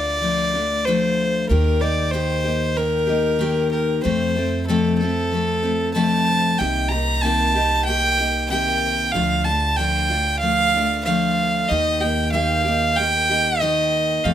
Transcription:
Already playing: upright bass D2, steel-string acoustic guitar A3 D4 F4, fiddle D5
0.21 steel-string acoustic guitar F3 A3 D4 F4
0.54 steel-string acoustic guitar A3 D4 F4
0.85 steel-string acoustic guitar D3 F3 A3 D4 F4, fiddle C5
1.49 upright bass D#2, steel-string acoustic guitar D#3 A#3 D#4 G4, fiddle A#4
1.80 steel-string acoustic guitar A#3 D#4 G4, fiddle D5
2.11 steel-string acoustic guitar D#3 A#3 D#4 G4, fiddle C5
2.44 steel-string acoustic guitar A#3 D#4 G4
2.76 steel-string acoustic guitar D#3 A#3 D#4 G4, fiddle A#4
3.07 steel-string acoustic guitar A#3 D#4 G4
3.39 steel-string acoustic guitar D#3 A#3 D#4 G4
3.71 fiddle A#4
4.03 steel-string acoustic guitar F2 C3 F3 A3 C4 A4, upright bass F2, fiddle C5
4.36 steel-string acoustic guitar F3 A3 C4 A4
4.67 steel-string acoustic guitar F2 C3 F3 A3 C4 A4, fiddle A4
4.98 steel-string acoustic guitar C4 A4, fiddle A4
5.03 steel-string acoustic guitar F3 A3
5.31 steel-string acoustic guitar F3 A3 C4 A4
5.63 steel-string acoustic guitar F3 A3 C4 A4
5.94 steel-string acoustic guitar F2 C3 F3 A3 C4 A4, fiddle A5
6.58 upright bass C2, steel-string acoustic guitar C3 D#3 A#3 D#4 G4, fiddle G5
6.88 steel-string acoustic guitar D#4 G4, fiddle A#5
6.93 steel-string acoustic guitar A#3
7.22 steel-string acoustic guitar C3 D#3 A#3 D#4 G4, fiddle A5
7.55 steel-string acoustic guitar A#3 D#4 G4
7.85 steel-string acoustic guitar D#3 A#3, fiddle G5
7.89 steel-string acoustic guitar D#4 G4
8.19 steel-string acoustic guitar A#3 D#4 G4
8.50 steel-string acoustic guitar C3 D#3 A#3 D#4 G4, fiddle G5
9.11 upright bass D2, steel-string acoustic guitar D3 F3 A3, fiddle F5
9.16 steel-string acoustic guitar D4 F4
9.44 steel-string acoustic guitar A3 D4 F4, fiddle A5
9.76 steel-string acoustic guitar D3 F3 A3 D4, fiddle G5
9.80 steel-string acoustic guitar F4
10.10 steel-string acoustic guitar A3 D4 F4
10.39 steel-string acoustic guitar F3 A3, fiddle F5
10.44 steel-string acoustic guitar D4 F4
10.74 steel-string acoustic guitar A3 D4 F4
11.05 steel-string acoustic guitar D3 F3 A3 D4 F4, fiddle F5
11.69 upright bass D#2, steel-string acoustic guitar D#3 A#3 D#4 G4, fiddle D#5
12.00 steel-string acoustic guitar A#3 D#4 G4, fiddle G5
12.32 steel-string acoustic guitar D#3 A#3 D#4 G4, fiddle F5
12.65 steel-string acoustic guitar A#3 D#4 G4
12.96 steel-string acoustic guitar D#3 A#3 D#4, fiddle G5
13.00 steel-string acoustic guitar G4
13.30 steel-string acoustic guitar A#3 D#4 G4
13.60 steel-string acoustic guitar D#3 A#3 D#4 G4, fiddle D#5
14.24 steel-string acoustic guitar F2 C3 F3 A3 C4 A4, upright bass F2, fiddle F5

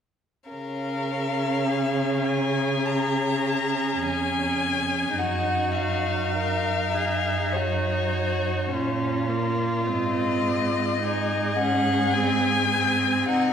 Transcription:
0.49 cello C#3, viola C#4, violin A#4 F5
1.66 violin G#4
2.24 violin G#5
2.84 viola C#4, violin A#5
4.01 cello F2, violin G#5
5.17 cello F#2, viola D#4, violin F#4 F#5
5.77 violin F5
6.36 violin A#4
6.96 violin G#4
7.52 violin F#4 C#5
8.70 cello A#2, viola C#4, violin F4
9.29 viola A#3
9.85 viola C4, violin D#5
9.89 cello G#2
11.00 viola D#4, violin G#4
11.56 viola C#4, violin F#5
12.13 viola C4, violin G#5
12.72 viola C4
13.29 cello C3, violin D#4 F#5

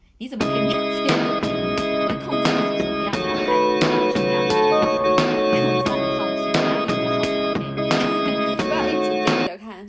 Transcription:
0.40 upright bass C#2, tonewheel organ C#3 G#3 E4 D#5, kick, closed hi-hat
0.73 tonewheel organ C#3 G#3 E4 D#5
1.09 snare, closed hi-hat
1.42 upright bass B1, tonewheel organ C#3 G#3 E4 D#5, kick, closed hi-hat
1.78 kick, closed hi-hat
2.10 upright bass C#2, kick
2.31 tonewheel organ C#3 G#3 E4 D#5
2.45 snare, closed hi-hat
2.80 upright bass D2
3.13 upright bass D#2, tonewheel organ D#3 A3 F#4 C#5, kick, closed hi-hat
3.35 snare
3.46 tonewheel organ D#3 A3 F#4 C#5, vibraphone B4 B5
3.81 snare, closed hi-hat
4.15 upright bass C#2, tonewheel organ D#3 A3 F#4 C#5, kick, closed hi-hat
4.49 vibraphone A4 A5, kick, closed hi-hat
4.71 vibraphone D#5 D#6
4.82 upright bass D#2, vibraphone C#5 C#6, kick
5.04 tonewheel organ D#3 A3 F#4 C#5
5.18 snare, closed hi-hat
5.53 upright bass C2
5.85 upright bass C#2, tonewheel organ C#3 G#3 E4 D#5, kick, closed hi-hat
6.18 tonewheel organ C#3 G#3 E4 D#5
6.54 snare, closed hi-hat
6.88 upright bass B1, tonewheel organ C#3 G#3 E4 D#5, kick, closed hi-hat
7.23 kick, closed hi-hat
7.55 upright bass C#2, kick
7.77 tonewheel organ C#3 G#3 E4 D#5
7.91 snare, closed hi-hat
8.25 upright bass D2
8.59 upright bass D#2, tonewheel organ D#3 A3 F#4 C#5, kick, closed hi-hat
8.81 snare
8.92 tonewheel organ D#3 A3 F#4 C#5
9.27 snare, closed hi-hat

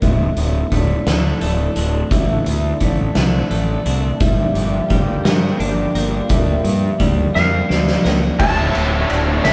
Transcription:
Already playing: clean electric guitar D4, analog synth pad D4
0.01 fingered electric bass D1, clean electric guitar D2, analog synth pad E3 A3 A4, vibraphone E5, kick, closed hi-hat
0.37 fingered electric bass D1, closed hi-hat
0.72 fingered electric bass D1, clean electric guitar A2, vibraphone D5, kick, closed hi-hat
1.07 fingered electric bass D2, clean electric guitar D3, snare, closed hi-hat
1.41 fingered electric bass D1, clean electric guitar A3, vibraphone D5, closed hi-hat
1.76 fingered electric bass D1, clean electric guitar D3, closed hi-hat
2.11 fingered electric bass A1, clean electric guitar D2, vibraphone E5, kick, closed hi-hat
2.46 fingered electric bass D2, closed hi-hat
2.81 fingered electric bass A1, clean electric guitar A2, vibraphone D5, kick, closed hi-hat
3.15 fingered electric bass C2, clean electric guitar D3, snare, closed hi-hat
3.51 fingered electric bass A1, clean electric guitar A3, vibraphone D5, closed hi-hat
3.86 fingered electric bass C2, clean electric guitar D3, closed hi-hat
4.19 fingered electric bass G1, clean electric guitar G2, analog synth pad F3 A#3 D4 G4, vibraphone E5, kick, closed hi-hat
4.54 fingered electric bass G1, closed hi-hat
4.90 fingered electric bass G1, clean electric guitar G3, vibraphone D5, kick, closed hi-hat
5.25 fingered electric bass G2, clean electric guitar A#3, snare, closed hi-hat
5.60 fingered electric bass G1, clean electric guitar D4, vibraphone D5, closed hi-hat
5.95 fingered electric bass G1, clean electric guitar A#3, closed hi-hat
6.29 fingered electric bass D2, clean electric guitar G2, vibraphone E5, kick, closed hi-hat
6.64 fingered electric bass G2, closed hi-hat
7.00 fingered electric bass D2, clean electric guitar G3, vibraphone D5, kick, closed hi-hat
7.35 fingered electric bass F2, clean electric guitar A#3, electric slide guitar F5, snare
7.69 fingered electric bass D2, clean electric guitar D4, vibraphone D5, snare
7.87 snare
8.04 fingered electric bass C#2, clean electric guitar A#3, snare
8.39 fingered electric bass D1, clean electric guitar D2, distorted electric guitar D2 A2, analog synth pad E3 A3 D4 A4, vibraphone E5, electric slide guitar A5, kick, crash
8.47 distorted electric guitar D2 A2
8.54 distorted electric guitar D2 A2
8.61 distorted electric guitar D2 A2
8.70 distorted electric guitar D2 A2, clean electric guitar A2
8.75 fingered electric bass D1, distorted electric guitar D2 A2, ride
8.85 distorted electric guitar D2 A2
8.92 distorted electric guitar D2 A2
9.01 distorted electric guitar D2 A2
9.09 fingered electric bass D1, distorted electric guitar D2 A2, clean electric guitar D3, vibraphone D5, ride
9.16 distorted electric guitar D2 A2
9.24 distorted electric guitar D2 A2
9.31 distorted electric guitar D2 A2
9.39 distorted electric guitar D2 A2
9.44 fingered electric bass A1, distorted electric guitar D2 A2, clean electric guitar A3, electric slide guitar E5, snare, ride

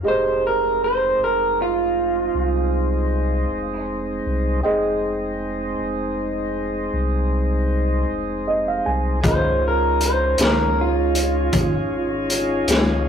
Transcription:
0.03 sub bass F1, tonewheel organ G#3 C4 D#4, upright piano G4 G#4 D#5
0.08 clean electric guitar C5
0.47 clean electric guitar A#4
0.84 clean electric guitar C5
1.19 sub bass F1
1.24 clean electric guitar A#4
1.62 clean electric guitar F4
2.34 sub bass C2
3.49 sub bass F1
4.26 sub bass C2
4.63 sub bass F1, tonewheel organ G#3 C4 D#4, upright piano G#4 D#5 G5
5.78 sub bass F1
6.93 sub bass C2
8.09 sub bass F1
8.48 upright piano D#5
8.68 upright piano F5
8.86 sub bass C2, upright piano G#5
9.21 sub bass C#2, tonewheel organ C#4 D#4 F4 G#4, upright piano F4 G#4, kick, closed hi-hat
9.26 clean electric guitar C5, upright piano D#5
9.68 clean electric guitar A#4
10.00 closed hi-hat
10.06 clean electric guitar C5
10.38 sub bass C#2, snare, closed hi-hat
10.44 clean electric guitar A#4
10.81 clean electric guitar F4
11.15 closed hi-hat
11.52 sub bass G#1, kick, closed hi-hat
12.29 closed hi-hat
12.68 sub bass C#2, snare, closed hi-hat

